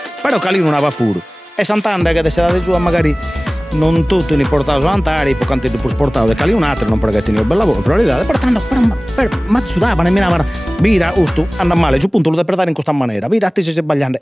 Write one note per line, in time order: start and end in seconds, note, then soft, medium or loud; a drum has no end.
0.00 1.97 D2 medium
0.00 1.97 D3 medium
0.00 1.97 F4 medium
0.00 1.97 F5 medium
0.00 1.03 A6 medium
0.05 0.13 F4 loud
0.05 0.56 F5 loud
0.05 kick loud
0.05 snare loud
0.05 closed hi-hat medium
0.18 0.25 B3 medium
0.18 snare medium
0.30 0.37 F4 loud
0.30 snare loud
0.30 open hi-hat loud
0.43 0.49 B3 medium
0.43 snare medium
0.43 closed hi-hat medium
0.54 0.62 F4 loud
0.54 0.80 E5 loud
0.54 kick loud
0.54 snare loud
0.54 closed hi-hat medium
0.67 0.74 B3 medium
0.67 snare medium
0.67 open hi-hat medium
0.79 0.86 F4 medium
0.79 1.03 A4 medium
0.79 snare loud
0.79 open hi-hat loud
0.91 0.98 B3 medium
0.91 snare medium
0.91 closed hi-hat medium
1.65 snare medium
1.76 snare medium
1.89 snare medium
2.01 9.77 C#3 medium
2.01 9.77 A3 medium
2.01 5.87 B3 medium
2.01 2.08 A4 loud
2.01 kick loud
2.01 closed hi-hat medium
2.13 2.21 A1 medium
2.13 2.20 A3 medium
2.25 2.33 A1 loud
2.25 2.32 A3 medium
2.25 open hi-hat loud
2.38 2.45 A1 medium
2.38 2.44 A3 medium
2.38 closed hi-hat medium
2.49 2.57 A4 loud
2.49 2.95 E5 loud
2.49 kick loud
2.49 clap loud
2.49 closed hi-hat medium
2.62 2.69 A1 medium
2.62 2.69 A3 medium
2.74 2.82 A1 loud
2.74 2.81 A3 medium
2.74 open hi-hat loud
2.87 2.94 A1 medium
2.87 3.87 G4 loud
2.87 closed hi-hat medium
2.98 3.49 E5 loud
2.98 kick loud
2.98 closed hi-hat medium
3.11 3.18 C#2 medium
3.23 3.31 C#2 loud
3.23 open hi-hat loud
3.35 3.43 C#2 medium
3.35 closed hi-hat medium
3.47 3.73 C#5 loud
3.47 kick loud
3.47 clap loud
3.47 closed hi-hat medium
3.60 3.67 A1 medium
3.71 3.79 A1 medium
3.71 5.17 B4 loud
3.71 open hi-hat loud
3.84 3.91 A1 loud
3.84 closed hi-hat medium
3.96 4.03 B4 loud
3.96 kick loud
3.96 closed hi-hat medium
4.09 4.16 A1 medium
4.09 4.15 E4 medium
4.20 4.28 A1 loud
4.20 4.27 E4 medium
4.20 open hi-hat loud
4.33 4.40 B1 medium
4.33 4.40 E4 medium
4.33 closed hi-hat medium
4.45 4.52 B4 medium
4.45 kick loud
4.45 clap loud
4.45 closed hi-hat medium
4.57 4.65 A1 medium
4.57 4.64 E4 medium
4.57 open hi-hat medium
4.69 4.77 A1 loud
4.69 4.76 E4 medium
4.69 open hi-hat loud
4.82 4.89 A1 medium
4.82 5.82 A4 loud
4.82 closed hi-hat medium
4.93 kick loud
4.93 closed hi-hat soft
5.06 5.13 A1 medium
5.18 5.26 A1 loud
5.18 5.68 B4 medium
5.18 open hi-hat loud
5.30 5.38 A1 medium
5.30 closed hi-hat medium
5.42 kick loud
5.42 clap loud
5.42 closed hi-hat medium
5.55 5.62 A1 medium
5.66 5.75 A1 loud
5.66 6.15 C#5 medium
5.66 open hi-hat loud
5.79 5.87 A1 medium
5.79 closed hi-hat medium
5.91 9.77 C#4 medium
5.91 5.98 A4 loud
5.91 kick loud
5.91 closed hi-hat medium
6.04 6.11 A1 medium
6.04 6.10 A3 medium
6.15 6.23 A1 loud
6.15 6.23 A3 medium
6.15 open hi-hat loud
6.28 6.35 A1 loud
6.28 6.35 A3 medium
6.28 closed hi-hat medium
6.40 6.47 A4 medium
6.40 6.90 E5 medium
6.40 kick loud
6.40 clap loud
6.40 closed hi-hat medium
6.52 6.60 A1 medium
6.52 6.59 A3 medium
6.64 6.72 A1 loud
6.64 6.71 A3 medium
6.64 open hi-hat loud
6.77 6.84 A1 medium
6.77 7.77 G4 loud
6.77 closed hi-hat medium
6.88 7.39 A4 medium
6.88 kick loud
6.88 closed hi-hat medium
7.01 7.08 C#2 medium
7.13 7.21 C#2 loud
7.13 open hi-hat loud
7.26 7.33 C#2 medium
7.26 closed hi-hat medium
7.37 7.85 B4 medium
7.37 kick loud
7.37 clap loud
7.37 closed hi-hat medium
7.50 7.57 A1 medium
7.62 7.70 A1 medium
7.62 open hi-hat loud
7.74 7.82 A1 loud
7.74 closed hi-hat medium
7.86 7.93 B4 loud
7.86 8.36 C#5 loud
7.86 kick loud
7.86 closed hi-hat medium
7.99 8.06 A1 medium
7.99 8.05 E4 medium
8.10 8.18 A1 loud
8.10 8.18 E4 medium
8.10 open hi-hat loud
8.23 8.30 B1 medium
8.23 8.30 E4 medium
8.23 closed hi-hat medium
8.35 8.42 G4 medium
8.35 9.10 B4 loud
8.35 kick loud
8.35 clap loud
8.35 closed hi-hat soft
8.48 8.55 A1 medium
8.48 8.54 E4 medium
8.48 open hi-hat medium
8.59 8.67 A1 loud
8.59 8.66 E4 medium
8.59 open hi-hat loud
8.72 8.79 A1 medium
8.72 9.72 F#4 loud
8.72 closed hi-hat medium
8.84 kick loud
8.84 closed hi-hat soft
8.96 9.04 A1 medium
9.08 9.16 A1 loud
9.08 9.58 A4 medium
9.08 open hi-hat loud
9.21 9.28 A1 medium
9.21 closed hi-hat medium
9.32 kick loud
9.32 clap loud
9.32 closed hi-hat medium
9.45 9.52 A1 medium
9.57 9.65 A1 medium
9.57 10.32 B4 loud
9.57 open hi-hat loud
9.70 9.77 A1 loud
9.70 closed hi-hat medium
9.81 12.02 D3 medium
9.81 12.02 F#3 medium
9.81 12.02 B3 medium
9.81 9.88 F#4 loud
9.81 kick loud
9.81 closed hi-hat soft
9.94 10.01 B1 medium
9.94 10.01 B3 medium
10.06 10.14 B1 loud
10.06 10.13 B3 medium
10.06 open hi-hat loud
10.18 10.26 B1 loud
10.18 10.25 B3 medium
10.18 closed hi-hat medium
10.30 10.37 F#4 loud
10.30 10.78 D5 loud
10.30 kick loud
10.30 clap loud
10.30 closed hi-hat medium
10.43 10.50 B1 medium
10.43 10.49 B3 medium
10.54 10.62 B1 loud
10.54 10.62 B3 medium
10.54 open hi-hat loud
10.67 10.74 B1 medium
10.67 11.67 E4 medium
10.67 closed hi-hat medium
10.79 11.24 D5 medium
10.79 kick loud
10.79 closed hi-hat soft
10.91 10.99 D2 medium
11.03 11.11 D2 loud
11.03 open hi-hat loud
11.16 11.23 D2 medium
11.16 closed hi-hat medium
11.27 11.39 C#5 medium
11.27 kick loud
11.27 clap loud
11.27 closed hi-hat medium
11.40 11.48 B1 medium
11.52 11.60 B1 loud
11.52 12.02 B4 loud
11.52 open hi-hat loud
11.65 11.72 B1 loud
11.65 closed hi-hat medium
11.76 11.84 B4 loud
11.76 kick loud
11.76 closed hi-hat medium
11.89 11.96 B1 medium
11.89 11.96 B3 medium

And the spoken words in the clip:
Però che lui non aveva puro. E Sant'Anda che si date giù magari non in portato su antare, poi canto più sportato che un altro, non perché tenivo bella voce, priorità, però tanto, però, per, ma sudavano e minavano, vira, usto, andà male, giù punto lo devi in questa maniera, vira, ti si sbagliando,